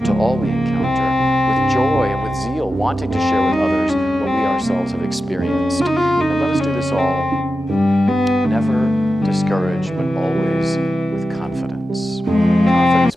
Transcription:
Already playing: C#2 G#2 C#3
0.04 F3 G#3
0.42 C#3 A#3
0.80 C2 C4
1.19 C3
1.56 G2
1.95 C2
2.32 C3
2.72 G2
3.10 F2 C4
3.47 G3
3.52 D#4
3.89 C#4
4.19 C#4
4.24 G3 C4
4.63 C3 A#3
5.02 G3
5.39 F2
5.43 C#4
5.80 C#3 F4
5.86 D#4
5.96 F4
6.17 F2 D#4
6.54 C#3
6.60 C#4
6.94 F2
6.98 C4
7.32 C#3
7.69 G2 G3
8.08 G3 B3
8.44 D3 A3
8.82 B3
9.20 D3 G3
9.58 F#3
9.95 C3 E3
10.35 G3
10.73 C3
11.12 G3
11.52 C3
11.90 G3
12.27 F2 C3 F3 G#3 C4 F4
12.66 C4
13.05 A#3

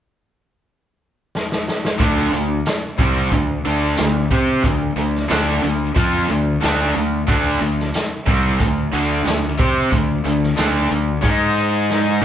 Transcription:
1.35 snare
1.52 snare
1.68 snare
1.85 snare
1.98 D2 D3 A3 D4, kick, closed hi-hat
2.32 D2 D3 A3, closed hi-hat
2.66 snare, closed hi-hat, tambourine
2.98 C2 C3 G3 C4, kick, closed hi-hat
3.31 D2 D3 A3, kick, closed hi-hat
3.65 D2 D3 A3 D4, closed hi-hat
3.97 D2 D3 A3, snare, closed hi-hat, tambourine
4.31 C3 C4 G4 C5, kick, closed hi-hat
4.63 D2 D3 A3, kick, closed hi-hat
4.96 D2 D3 A3, closed hi-hat
5.16 snare
5.28 D2 D3 A3 D4, snare, closed hi-hat, tambourine
5.63 D2 D3 A3, closed hi-hat
5.95 F2 F3 C4 F4, kick, closed hi-hat
6.28 D2 D3 A3, closed hi-hat
6.61 D2 D3 A3 D4, snare, closed hi-hat, tambourine
6.95 D2 D3 A3, closed hi-hat
7.27 D2 D3 A3 D4, kick, closed hi-hat
7.61 D2 D3 A3, closed hi-hat
7.80 snare
7.94 snare, closed hi-hat, tambourine
8.27 C2 C3 G3 C4, kick, closed hi-hat
8.60 D2 D3 A3, kick, closed hi-hat
8.93 D2 D3 A3 D4, closed hi-hat
9.25 D2 D3 A3, snare, closed hi-hat, tambourine
9.58 C3 C4 G4 C5, kick, closed hi-hat
9.91 D2 D3 A3, kick, closed hi-hat
10.24 D2 D3 A3, closed hi-hat
10.43 snare
10.56 D2 D3 A3 D4, snare, closed hi-hat, tambourine
10.89 D2 D3 A3, closed hi-hat
11.21 G#2 G#3 D#4 G#4, kick, closed hi-hat
11.56 closed hi-hat
11.90 snare
12.21 D3 A3, mid tom

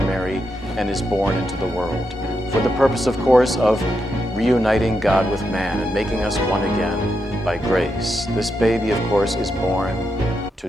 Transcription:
0.00 A#1 A#2 F#3 A#3 C#4 A#4 F#5
0.30 A#1 A#2 A#3 C#4, taiko low-mid
0.62 A#1 A#2 A#3 C#4 F#4
0.93 A#1 A#2 A#3 C#4
1.25 A#1 A#2 F#3 C#4 A#4, taiko
1.57 A#1 A#2 A#3 C#4
1.89 A#1 A#2 C#4 F#4
2.22 A#1 A#2 C#4 F#4
2.52 A#1 A#2 F#3 C#4 A#4, taiko
2.84 A#1 A#2 A#3 C#4, taiko low-mid
3.16 A#1 A#2 A#3 C#4 F#4
3.48 A#1 A#2 A#3 C#4
3.80 A#1 A#2 F#3 C#4 A#4, taiko
4.12 A#1 A#2 A#3 C#4, taiko high
4.44 A#1 A#2 C#4 F#4, taiko high
4.76 A#1 A#2 C#4 F#4, taiko low
5.08 G#1 G#2 B2 D#3 G#3 D#4 B4 G#5, taiko
5.40 G#1 G#2 G#3 D#4, taiko low-mid
5.71 G#1 G#2 G#3 D#4 G#4
6.03 G#1 G#2 G#3 D#4
6.35 G#1 G#2 G#3 D#4 B4, taiko
6.67 G#1 G#2 G#3 D#4
6.99 G#1 G#2 D#4 G#4
7.31 G#1 G#2 D#4 G#4
7.63 A#1 A#2 F3 A#3 C#4 A#4 F5, taiko
7.95 A#1 A#2 A#3 C#4 F4, taiko low-mid
8.28 A#1 A#2 A#3 C#4 F4
8.59 A#1 A#2 A#3 C#4 F4
8.91 A#1 A#2 A#3 C#4 A#4, taiko
9.23 A#1 A#2 A#3 C#4 F4
9.55 A#1 A#2 C#4 F4 A#4
9.87 A#1 A#2 C#4 A#4
10.18 A#1 A#2 F#3 C#4 A#4 F#5, taiko

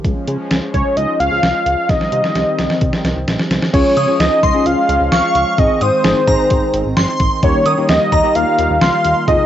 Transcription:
0.05 C#2 F3 G#3 C#4, kick, closed hi-hat
0.28 C#3, closed hi-hat
0.51 C#2, snare, closed hi-hat
0.74 C#2 C#5, kick, closed hi-hat
0.97 C#2 D#5, closed hi-hat
1.20 C#2 F5, closed hi-hat
1.31 C#2
1.43 C2, snare, closed hi-hat
1.66 C#2, closed hi-hat
1.89 C2 D#3 G3 C4 D#5, kick, snare, closed hi-hat
2.01 snare
2.12 C3, closed hi-hat
2.24 snare
2.35 C2, snare, closed hi-hat
2.58 C2, snare, closed hi-hat
2.70 snare
2.81 C2, kick, closed hi-hat
2.93 snare
3.04 C2, snare, closed hi-hat
3.16 C2
3.28 A#1, snare, closed hi-hat
3.39 snare
3.51 C2, snare, closed hi-hat
3.62 snare
3.73 C#2 F3 G#3 C#4 F4 G#4 C#5, kick, closed hi-hat, crash
3.97 C#3 D#6, closed hi-hat
4.08 C#4 F4 G#4
4.20 C#2 D#5, snare, closed hi-hat
4.43 C#2 C6, kick, closed hi-hat
4.54 C#4 F4 G#4
4.66 C#2 F5, closed hi-hat
4.89 C#2, closed hi-hat
5.01 C#2
5.12 C2 F5 C#6, snare, closed hi-hat
5.35 C#2, closed hi-hat
5.58 G#1 D#3 C4 D#4 G#4 D#5, kick, closed hi-hat
5.81 G#2 C5 D#6, closed hi-hat
6.04 G#1 C4 D#4 G#4, snare, closed hi-hat
6.28 G#1 C4 D#4 G#4 A#5, kick, closed hi-hat
6.50 G#1, kick, closed hi-hat
6.74 G#1, closed hi-hat
6.85 G#1
6.97 G1 C6, snare, closed hi-hat
7.20 G#1, kick, closed hi-hat
7.43 D#2 D#3 G3 A#3 D#4 G4 C#5, kick, closed hi-hat
7.66 D#3 D#6, closed hi-hat
7.78 A#3 D#4 G4
7.89 D#2 D#5, snare, closed hi-hat
8.12 D#2 A#5, kick, closed hi-hat
8.24 A#3 D#4 G4
8.35 D#2 F5, closed hi-hat
8.59 D#2, closed hi-hat
8.70 D#2
8.81 C#2 F5 C6, snare, closed hi-hat
9.04 D#2, closed hi-hat
9.28 F2 C3 F3 G#3 D#4 F4 G#4 D#5, kick, closed hi-hat

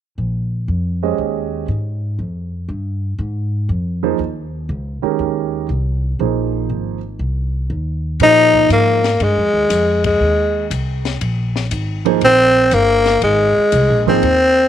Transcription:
0.18 A#1
0.68 F2
1.03 G#3 C#4 G4 C5 D#5
1.18 D#2
1.68 G#2
2.19 F2
2.68 G2
3.18 G#2
3.69 F2
4.03 F3 A#3 D#4 G#4 C5
4.19 D#2
4.69 C#2
5.02 D#3 G#3 C#4 G4 A#4, muted upright bass stroke
5.19 D#2
5.69 C2
6.19 A#1 F3 A#3 D#4 G#4 C5
6.70 G#1
7.19 C2
7.70 D#2
8.20 A#2 F3 A#3 D#4 G#4 C5, ride
8.54 kick
8.70 G#2 A#3, hi-hat pedal, ride
9.04 snare, ride
9.20 G2 G#3, ride
9.37 F2
9.53 D#2
9.70 F2, hi-hat pedal, ride
10.04 G#3, kick, ride
10.20 D#2
10.70 C2, hi-hat pedal, ride
11.05 snare, ride
11.21 A#1, ride
11.56 snare
11.71 G#1, hi-hat pedal, ride
12.05 F3 A#3 D#4 G#4 C5, ride
12.21 A#1 C4, ride
12.71 G1 A#3, hi-hat pedal, ride
13.06 snare, ride
13.22 G#1 G#3, ride
13.57 muted upright bass stroke
13.72 C2, hi-hat pedal, ride
13.90 A#1
14.06 G#1 F3 A#3 C4 D#4 G#4 C5
14.22 D#2, ride

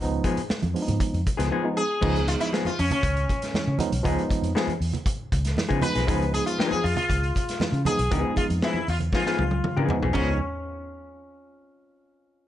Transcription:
Already playing: F3
0.00 C#2 G#3 B3 D#4
0.24 F3 B3 D#4 G#4, kick, closed hi-hat, muted conga, high conga
0.37 muted fingered electric bass stroke, closed hi-hat
0.49 muted fingered electric bass stroke, snare, muted conga
0.62 F2, closed hi-hat, high conga
0.74 F3 G#3 B3 D4, open hi-hat
0.82 D#4
0.88 G#2, closed hi-hat, low conga
1.00 kick, closed hi-hat, muted conga
1.14 F2, closed hi-hat
1.26 kick, closed hi-hat, muted conga
1.37 C#2 F3 B3 D#4 G#4, snare, closed hi-hat
1.51 F3 B3 D#4 G#4
1.63 F3 G#3 B3 D#4
1.77 G#4
2.01 C#2 D#3 F3 G#3 B3 D#4 G#4, kick, crash, muted conga, low conga
2.07 F3
2.16 closed hi-hat
2.28 F4, closed hi-hat, high conga
2.40 E4, closed hi-hat
2.53 F3 B3 D#4 G#4, snare, muted conga
2.65 F4, muted fingered electric bass stroke, closed hi-hat, high conga
2.79 F2 C#4, open hi-hat
2.91 C#4, closed hi-hat, low conga
3.03 C#2, kick, closed hi-hat, muted conga
3.17 closed hi-hat
3.29 kick, closed hi-hat, muted conga
3.42 snare, closed hi-hat
3.54 snare, high conga
3.67 C#3
3.78 F3 G#3 B3 D#4, closed hi-hat, muted conga, high conga, low conga
3.92 B1, closed hi-hat
4.03 C#2 F3 G#3 B3 D#4 G#4, kick, closed hi-hat, muted conga, low conga
4.18 closed hi-hat
4.29 kick, closed hi-hat, muted conga, high conga
4.42 F2, closed hi-hat
4.55 F3 B3 D#4 G#4, snare, muted conga
4.68 muted fingered electric bass stroke, closed hi-hat, high conga
4.81 E2, open hi-hat
4.93 closed hi-hat, low conga
5.06 kick, closed hi-hat, muted conga
5.32 C#2, kick, closed hi-hat, muted conga
5.45 snare, closed hi-hat
5.57 snare, muted conga, high conga
5.69 C#3 F3 B3 D#4 G#4, kick, closed hi-hat
5.81 F3 G#3 B3 D#4 B4, closed hi-hat, muted conga, high conga, low conga
5.95 B1 F3 B3 D#4 G#4, snare, closed hi-hat
6.07 C#2 E3 F3 G#3 B3 D#4 G#4, kick, closed hi-hat, low conga
6.13 F3
6.22 closed hi-hat
6.33 G#4, closed hi-hat, high conga
6.46 F4, closed hi-hat
6.58 F3 B3 D#4 G#4, snare, muted conga
6.71 G#4, muted fingered electric bass stroke, closed hi-hat, high conga
6.84 F2 F4, open hi-hat
6.96 F4, closed hi-hat, low conga
7.09 C#2, kick, closed hi-hat, muted conga
7.24 closed hi-hat
7.35 kick, closed hi-hat, muted conga
7.49 snare, closed hi-hat
7.60 snare, muted conga, high conga
7.72 C#3, closed hi-hat
7.85 F3 G#3 B3 D#4 G#4, closed hi-hat, high conga, low conga
7.99 B1, closed hi-hat
8.11 C#2 F3 G#3 B3 D#4 G#4, kick, closed hi-hat, muted conga, low conga
8.36 F4, kick, closed hi-hat, muted conga, high conga
8.50 F2, closed hi-hat
8.62 F3 B3 D#4 E4 G#4, snare, muted conga
8.74 high conga
8.87 E2 F4, open hi-hat, muted conga
8.99 closed hi-hat, low conga
9.12 F3 B3 D#4 F4 G#4, kick, snare, muted conga
9.26 F3 B3 D#4 G#4, snare
9.38 C#2, high tom, muted conga
9.51 high tom
9.64 mid tom, muted conga, high conga
9.77 C#3 F3 B3 D#4 G#4, mid tom
9.89 F3 G#3 B3 D#4, floor tom, muted conga, high conga, low conga
10.02 B1 F3 B3 D#4 G#4, floor tom
10.13 C#2 F3 G#3 B3 C#4 D#4 G#4, kick, crash, high conga

